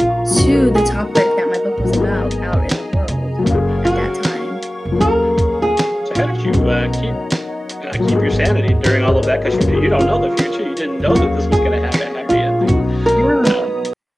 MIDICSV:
0, 0, Header, 1, 6, 480
1, 0, Start_track
1, 0, Tempo, 769231
1, 235, Time_signature, 4, 2, 24, 8
1, 8695, End_track
2, 0, Start_track
2, 0, Title_t, "Analog synth pad"
2, 0, Program_c, 0, 89
2, 0, Note_on_c, 0, 68, 72
2, 0, Note_on_c, 0, 77, 65
2, 0, Note_on_c, 0, 82, 67
2, 0, Note_on_c, 0, 85, 83
2, 216, Note_off_c, 0, 85, 0
2, 223, Note_off_c, 0, 77, 0
2, 224, Note_off_c, 0, 68, 0
2, 230, Note_on_c, 0, 75, 74
2, 231, Note_on_c, 0, 66, 74
2, 233, Note_on_c, 0, 78, 84
2, 1183, Note_off_c, 0, 66, 0
2, 1184, Note_off_c, 0, 78, 0
2, 1196, Note_on_c, 0, 80, 83
2, 1199, Note_on_c, 0, 68, 79
2, 2128, Note_off_c, 0, 82, 0
2, 2133, Note_off_c, 0, 75, 0
2, 2146, Note_off_c, 0, 80, 0
2, 2147, Note_off_c, 0, 68, 0
2, 2158, Note_on_c, 0, 77, 73
2, 2158, Note_on_c, 0, 85, 80
2, 2159, Note_on_c, 0, 73, 69
2, 2162, Note_on_c, 0, 70, 77
2, 3107, Note_off_c, 0, 77, 0
2, 3109, Note_off_c, 0, 70, 0
2, 3122, Note_on_c, 0, 68, 73
2, 3126, Note_on_c, 0, 77, 69
2, 4057, Note_off_c, 0, 85, 0
2, 4069, Note_off_c, 0, 68, 0
2, 4071, Note_off_c, 0, 77, 0
2, 4080, Note_on_c, 0, 78, 82
2, 4081, Note_on_c, 0, 75, 72
2, 4081, Note_on_c, 0, 82, 78
2, 5028, Note_off_c, 0, 82, 0
2, 5038, Note_on_c, 0, 68, 73
2, 5978, Note_off_c, 0, 78, 0
2, 5979, Note_off_c, 0, 75, 0
2, 5987, Note_off_c, 0, 68, 0
2, 5991, Note_on_c, 0, 70, 74
2, 5991, Note_on_c, 0, 77, 69
2, 5992, Note_on_c, 0, 85, 84
2, 6943, Note_off_c, 0, 70, 0
2, 6948, Note_on_c, 0, 68, 77
2, 7894, Note_off_c, 0, 77, 0
2, 7894, Note_off_c, 0, 85, 0
2, 7902, Note_off_c, 0, 68, 0
2, 7909, Note_on_c, 0, 59, 77
2, 7909, Note_on_c, 0, 87, 88
2, 7910, Note_on_c, 0, 82, 69
2, 8695, Note_off_c, 0, 59, 0
2, 8695, Note_off_c, 0, 73, 0
2, 8695, Note_off_c, 0, 82, 0
2, 8695, Note_off_c, 0, 87, 0
2, 8695, End_track
3, 0, Start_track
3, 0, Title_t, "Nylon-string guitar"
3, 0, Program_c, 1, 24
3, 0, Note_on_c, 1, 65, 75
3, 215, Note_off_c, 1, 65, 0
3, 227, Note_on_c, 1, 66, 89
3, 467, Note_off_c, 1, 66, 0
3, 469, Note_on_c, 1, 68, 99
3, 535, Note_off_c, 1, 68, 0
3, 718, Note_on_c, 1, 70, 93
3, 1652, Note_off_c, 1, 70, 0
3, 2401, Note_on_c, 1, 66, 94
3, 3121, Note_off_c, 1, 66, 0
3, 3123, Note_on_c, 1, 70, 112
3, 3506, Note_off_c, 1, 70, 0
3, 3509, Note_on_c, 1, 68, 100
3, 3840, Note_off_c, 1, 68, 0
3, 3843, Note_on_c, 1, 66, 78
3, 4774, Note_off_c, 1, 66, 0
3, 6234, Note_on_c, 1, 65, 89
3, 6919, Note_off_c, 1, 65, 0
3, 6926, Note_on_c, 1, 65, 61
3, 6955, Note_off_c, 1, 65, 0
3, 6958, Note_on_c, 1, 66, 94
3, 7022, Note_off_c, 1, 66, 0
3, 7189, Note_on_c, 1, 68, 94
3, 7665, Note_off_c, 1, 68, 0
3, 7668, Note_on_c, 1, 65, 86
3, 7905, Note_off_c, 1, 65, 0
3, 7907, Note_on_c, 1, 66, 86
3, 7973, Note_off_c, 1, 66, 0
3, 8149, Note_on_c, 1, 70, 103
3, 8381, Note_off_c, 1, 70, 0
3, 8384, Note_on_c, 1, 71, 92
3, 8695, Note_off_c, 1, 71, 0
3, 8695, End_track
4, 0, Start_track
4, 0, Title_t, "Felt piano"
4, 0, Program_c, 2, 0
4, 0, Control_c, 2, 64, 127
4, 0, Note_on_c, 2, 54, 64
4, 0, Note_on_c, 2, 58, 56
4, 0, Note_on_c, 2, 61, 54
4, 0, Note_on_c, 2, 68, 64
4, 0, Note_on_c, 2, 77, 59
4, 181, Note_off_c, 2, 54, 0
4, 191, Note_on_c, 2, 54, 60
4, 206, Note_off_c, 2, 58, 0
4, 214, Note_on_c, 2, 59, 57
4, 218, Note_off_c, 2, 61, 0
4, 231, Note_off_c, 2, 77, 0
4, 239, Note_on_c, 2, 61, 55
4, 241, Control_c, 2, 64, 0
4, 243, Note_off_c, 2, 68, 0
4, 265, Note_on_c, 2, 63, 58
4, 287, Note_on_c, 2, 69, 55
4, 310, Note_off_c, 2, 69, 0
4, 328, Note_on_c, 2, 70, 71
4, 337, Control_c, 2, 64, 127
4, 1141, Note_off_c, 2, 54, 0
4, 1150, Note_on_c, 2, 54, 61
4, 1165, Note_off_c, 2, 59, 0
4, 1176, Note_on_c, 2, 58, 59
4, 1178, Note_off_c, 2, 61, 0
4, 1191, Note_off_c, 2, 63, 0
4, 1199, Note_on_c, 2, 59, 58
4, 1203, Control_c, 2, 64, 0
4, 1223, Note_off_c, 2, 70, 0
4, 1227, Note_on_c, 2, 63, 58
4, 1250, Note_on_c, 2, 68, 68
4, 1315, Control_c, 2, 64, 127
4, 2103, Note_off_c, 2, 54, 0
4, 2112, Note_on_c, 2, 54, 73
4, 2126, Note_off_c, 2, 58, 0
4, 2138, Note_off_c, 2, 59, 0
4, 2138, Note_on_c, 2, 58, 68
4, 2152, Note_off_c, 2, 63, 0
4, 2160, Note_on_c, 2, 61, 68
4, 2162, Control_c, 2, 64, 0
4, 2164, Note_off_c, 2, 68, 0
4, 2184, Note_on_c, 2, 77, 65
4, 2211, Note_on_c, 2, 68, 88
4, 2280, Control_c, 2, 64, 127
4, 3068, Note_on_c, 2, 53, 51
4, 3074, Note_off_c, 2, 54, 0
4, 3082, Note_off_c, 2, 58, 0
4, 3092, Note_on_c, 2, 58, 58
4, 3098, Note_off_c, 2, 61, 0
4, 3109, Note_on_c, 2, 54, 64
4, 3110, Note_off_c, 2, 77, 0
4, 3117, Note_on_c, 2, 61, 60
4, 3124, Note_off_c, 2, 68, 0
4, 3124, Control_c, 2, 64, 0
4, 3140, Note_off_c, 2, 53, 0
4, 3142, Note_on_c, 2, 77, 55
4, 3166, Note_on_c, 2, 68, 73
4, 3242, Control_c, 2, 64, 127
4, 4017, Note_off_c, 2, 54, 0
4, 4026, Note_on_c, 2, 54, 61
4, 4044, Note_off_c, 2, 58, 0
4, 4053, Note_on_c, 2, 59, 59
4, 4057, Note_off_c, 2, 61, 0
4, 4070, Note_off_c, 2, 77, 0
4, 4075, Note_on_c, 2, 61, 56
4, 4082, Note_off_c, 2, 68, 0
4, 4083, Control_c, 2, 64, 0
4, 4101, Note_on_c, 2, 63, 61
4, 4125, Note_on_c, 2, 70, 69
4, 4207, Control_c, 2, 64, 127
4, 4981, Note_off_c, 2, 54, 0
4, 4990, Note_on_c, 2, 54, 78
4, 5004, Note_off_c, 2, 59, 0
4, 5013, Note_on_c, 2, 58, 67
4, 5016, Note_off_c, 2, 61, 0
4, 5029, Note_off_c, 2, 63, 0
4, 5040, Note_on_c, 2, 59, 69
4, 5041, Note_off_c, 2, 70, 0
4, 5044, Control_c, 2, 64, 0
4, 5064, Note_on_c, 2, 63, 65
4, 5086, Note_on_c, 2, 68, 80
4, 5157, Control_c, 2, 64, 127
4, 5518, Note_on_c, 2, 71, 62
4, 5519, Note_on_c, 2, 66, 50
4, 5531, Note_off_c, 2, 68, 0
4, 5654, Note_off_c, 2, 71, 0
4, 5655, Note_off_c, 2, 66, 0
4, 5660, Note_on_c, 2, 73, 63
4, 5665, Note_on_c, 2, 68, 58
4, 5750, Note_off_c, 2, 73, 0
4, 5753, Note_off_c, 2, 68, 0
4, 5753, Note_on_c, 2, 75, 61
4, 5757, Note_on_c, 2, 70, 55
4, 5892, Note_off_c, 2, 75, 0
4, 5893, Note_off_c, 2, 70, 0
4, 5897, Note_on_c, 2, 71, 66
4, 5901, Note_on_c, 2, 66, 49
4, 5935, Note_off_c, 2, 54, 0
4, 5945, Note_on_c, 2, 54, 72
4, 5959, Note_off_c, 2, 58, 0
4, 5968, Note_on_c, 2, 58, 69
4, 5978, Note_off_c, 2, 59, 0
4, 5991, Note_off_c, 2, 63, 0
4, 5992, Note_on_c, 2, 61, 63
4, 6002, Control_c, 2, 64, 0
4, 6017, Note_on_c, 2, 65, 67
4, 6041, Note_on_c, 2, 67, 64
4, 6067, Note_off_c, 2, 67, 0
4, 6082, Note_on_c, 2, 68, 87
4, 6106, Control_c, 2, 64, 127
4, 6126, Note_off_c, 2, 71, 0
4, 6128, Note_off_c, 2, 66, 0
4, 6907, Note_on_c, 2, 53, 50
4, 6910, Note_off_c, 2, 54, 0
4, 6922, Note_off_c, 2, 58, 0
4, 6931, Note_on_c, 2, 58, 53
4, 6934, Note_off_c, 2, 61, 0
4, 6947, Note_off_c, 2, 65, 0
4, 6947, Note_on_c, 2, 54, 63
4, 6956, Note_on_c, 2, 61, 58
4, 6963, Control_c, 2, 64, 0
4, 6980, Note_off_c, 2, 53, 0
4, 6980, Note_off_c, 2, 68, 0
4, 6981, Note_on_c, 2, 77, 59
4, 7005, Note_on_c, 2, 68, 67
4, 7083, Control_c, 2, 64, 127
4, 7857, Note_off_c, 2, 54, 0
4, 7866, Note_on_c, 2, 54, 61
4, 7883, Note_off_c, 2, 58, 0
4, 7890, Note_on_c, 2, 59, 55
4, 7896, Note_off_c, 2, 61, 0
4, 7909, Note_off_c, 2, 77, 0
4, 7915, Note_on_c, 2, 61, 57
4, 7921, Note_off_c, 2, 68, 0
4, 7924, Control_c, 2, 64, 0
4, 7939, Note_on_c, 2, 63, 57
4, 7966, Note_on_c, 2, 66, 69
4, 8021, Control_c, 2, 64, 127
4, 8695, Note_off_c, 2, 54, 0
4, 8695, Note_off_c, 2, 59, 0
4, 8695, Note_off_c, 2, 61, 0
4, 8695, Note_off_c, 2, 63, 0
4, 8695, Note_off_c, 2, 66, 0
4, 8695, End_track
5, 0, Start_track
5, 0, Title_t, "Upright bass"
5, 0, Program_c, 3, 32
5, 0, Note_on_c, 3, 34, 88
5, 218, Note_off_c, 3, 34, 0
5, 239, Note_on_c, 3, 35, 104
5, 597, Note_off_c, 3, 35, 0
5, 1108, Note_on_c, 3, 34, 83
5, 1199, Note_off_c, 3, 34, 0
5, 1199, Note_on_c, 3, 32, 114
5, 1652, Note_off_c, 3, 32, 0
5, 1924, Note_on_c, 3, 29, 85
5, 2140, Note_off_c, 3, 29, 0
5, 2162, Note_on_c, 3, 30, 97
5, 2518, Note_off_c, 3, 30, 0
5, 3029, Note_on_c, 3, 29, 79
5, 3112, Note_off_c, 3, 29, 0
5, 3128, Note_on_c, 3, 39, 101
5, 3577, Note_off_c, 3, 39, 0
5, 3840, Note_on_c, 3, 34, 91
5, 4058, Note_off_c, 3, 34, 0
5, 4079, Note_on_c, 3, 35, 110
5, 4437, Note_off_c, 3, 35, 0
5, 4943, Note_on_c, 3, 34, 92
5, 5029, Note_off_c, 3, 34, 0
5, 5039, Note_on_c, 3, 32, 101
5, 5170, Note_off_c, 3, 32, 0
5, 5185, Note_on_c, 3, 32, 83
5, 5270, Note_off_c, 3, 32, 0
5, 5281, Note_on_c, 3, 44, 99
5, 5499, Note_off_c, 3, 44, 0
5, 5519, Note_on_c, 3, 44, 85
5, 5758, Note_on_c, 3, 32, 90
5, 5767, Note_off_c, 3, 44, 0
5, 5977, Note_off_c, 3, 32, 0
5, 5998, Note_on_c, 3, 30, 94
5, 6356, Note_off_c, 3, 30, 0
5, 6863, Note_on_c, 3, 29, 82
5, 6949, Note_off_c, 3, 29, 0
5, 6963, Note_on_c, 3, 39, 108
5, 7414, Note_off_c, 3, 39, 0
5, 7681, Note_on_c, 3, 34, 92
5, 7899, Note_off_c, 3, 34, 0
5, 7915, Note_on_c, 3, 35, 100
5, 8275, Note_off_c, 3, 35, 0
5, 8695, End_track
6, 0, Start_track
6, 0, Title_t, "Drums"
6, 0, Note_on_c, 9, 42, 64
6, 62, Note_off_c, 9, 42, 0
6, 237, Note_on_c, 9, 36, 93
6, 241, Note_on_c, 9, 42, 78
6, 299, Note_off_c, 9, 36, 0
6, 303, Note_off_c, 9, 42, 0
6, 487, Note_on_c, 9, 42, 54
6, 550, Note_off_c, 9, 42, 0
6, 721, Note_on_c, 9, 42, 74
6, 730, Note_on_c, 9, 38, 108
6, 783, Note_off_c, 9, 42, 0
6, 793, Note_off_c, 9, 38, 0
6, 963, Note_on_c, 9, 42, 59
6, 1025, Note_off_c, 9, 42, 0
6, 1207, Note_on_c, 9, 42, 73
6, 1269, Note_off_c, 9, 42, 0
6, 1442, Note_on_c, 9, 42, 61
6, 1504, Note_off_c, 9, 42, 0
6, 1580, Note_on_c, 9, 36, 90
6, 1642, Note_off_c, 9, 36, 0
6, 1680, Note_on_c, 9, 42, 72
6, 1693, Note_on_c, 9, 38, 110
6, 1743, Note_off_c, 9, 42, 0
6, 1756, Note_off_c, 9, 38, 0
6, 1829, Note_on_c, 9, 36, 87
6, 1891, Note_off_c, 9, 36, 0
6, 1922, Note_on_c, 9, 42, 69
6, 1985, Note_off_c, 9, 42, 0
6, 2159, Note_on_c, 9, 36, 90
6, 2165, Note_on_c, 9, 42, 73
6, 2222, Note_off_c, 9, 36, 0
6, 2228, Note_off_c, 9, 42, 0
6, 2413, Note_on_c, 9, 42, 56
6, 2475, Note_off_c, 9, 42, 0
6, 2642, Note_on_c, 9, 42, 79
6, 2651, Note_on_c, 9, 38, 114
6, 2704, Note_off_c, 9, 42, 0
6, 2714, Note_off_c, 9, 38, 0
6, 2886, Note_on_c, 9, 42, 63
6, 2949, Note_off_c, 9, 42, 0
6, 3126, Note_on_c, 9, 36, 86
6, 3129, Note_on_c, 9, 42, 72
6, 3188, Note_off_c, 9, 36, 0
6, 3191, Note_off_c, 9, 42, 0
6, 3355, Note_on_c, 9, 36, 96
6, 3361, Note_on_c, 9, 42, 63
6, 3418, Note_off_c, 9, 36, 0
6, 3424, Note_off_c, 9, 42, 0
6, 3602, Note_on_c, 9, 42, 69
6, 3615, Note_on_c, 9, 38, 106
6, 3665, Note_off_c, 9, 42, 0
6, 3677, Note_off_c, 9, 38, 0
6, 3839, Note_on_c, 9, 42, 68
6, 3902, Note_off_c, 9, 42, 0
6, 4077, Note_on_c, 9, 36, 96
6, 4082, Note_on_c, 9, 42, 74
6, 4139, Note_off_c, 9, 36, 0
6, 4144, Note_off_c, 9, 42, 0
6, 4327, Note_on_c, 9, 42, 55
6, 4390, Note_off_c, 9, 42, 0
6, 4558, Note_on_c, 9, 42, 77
6, 4568, Note_on_c, 9, 38, 117
6, 4621, Note_off_c, 9, 42, 0
6, 4631, Note_off_c, 9, 38, 0
6, 4802, Note_on_c, 9, 42, 63
6, 4864, Note_off_c, 9, 42, 0
6, 4949, Note_on_c, 9, 42, 46
6, 5011, Note_off_c, 9, 42, 0
6, 5045, Note_on_c, 9, 42, 75
6, 5107, Note_off_c, 9, 42, 0
6, 5192, Note_on_c, 9, 38, 32
6, 5254, Note_off_c, 9, 38, 0
6, 5275, Note_on_c, 9, 42, 63
6, 5338, Note_off_c, 9, 42, 0
6, 5416, Note_on_c, 9, 36, 88
6, 5478, Note_off_c, 9, 36, 0
6, 5517, Note_on_c, 9, 42, 72
6, 5530, Note_on_c, 9, 38, 104
6, 5579, Note_off_c, 9, 42, 0
6, 5592, Note_off_c, 9, 38, 0
6, 5666, Note_on_c, 9, 36, 84
6, 5728, Note_off_c, 9, 36, 0
6, 5759, Note_on_c, 9, 42, 66
6, 5822, Note_off_c, 9, 42, 0
6, 5995, Note_on_c, 9, 36, 88
6, 5999, Note_on_c, 9, 42, 77
6, 6057, Note_off_c, 9, 36, 0
6, 6061, Note_off_c, 9, 42, 0
6, 6244, Note_on_c, 9, 42, 54
6, 6306, Note_off_c, 9, 42, 0
6, 6473, Note_on_c, 9, 42, 74
6, 6483, Note_on_c, 9, 38, 109
6, 6535, Note_off_c, 9, 42, 0
6, 6545, Note_off_c, 9, 38, 0
6, 6719, Note_on_c, 9, 42, 65
6, 6781, Note_off_c, 9, 42, 0
6, 6960, Note_on_c, 9, 36, 81
6, 6963, Note_on_c, 9, 42, 75
6, 7022, Note_off_c, 9, 36, 0
6, 7026, Note_off_c, 9, 42, 0
6, 7191, Note_on_c, 9, 36, 98
6, 7196, Note_on_c, 9, 42, 62
6, 7253, Note_off_c, 9, 36, 0
6, 7258, Note_off_c, 9, 42, 0
6, 7438, Note_on_c, 9, 42, 66
6, 7451, Note_on_c, 9, 38, 116
6, 7501, Note_off_c, 9, 42, 0
6, 7514, Note_off_c, 9, 38, 0
6, 7676, Note_on_c, 9, 42, 64
6, 7738, Note_off_c, 9, 42, 0
6, 7914, Note_on_c, 9, 36, 95
6, 7918, Note_on_c, 9, 42, 72
6, 7976, Note_off_c, 9, 36, 0
6, 7981, Note_off_c, 9, 42, 0
6, 8166, Note_on_c, 9, 42, 56
6, 8228, Note_off_c, 9, 42, 0
6, 8394, Note_on_c, 9, 42, 72
6, 8404, Note_on_c, 9, 38, 112
6, 8457, Note_off_c, 9, 42, 0
6, 8467, Note_off_c, 9, 38, 0
6, 8642, Note_on_c, 9, 42, 66
6, 8695, Note_off_c, 9, 42, 0
6, 8695, End_track
0, 0, End_of_file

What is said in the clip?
to the topic that my book was about out in the world at that time. So how did you uh, keep uh, keep your sanity during all of that? Because you you don't know the future. You didn't know that this was going to have a happy ending. Yeah. Um,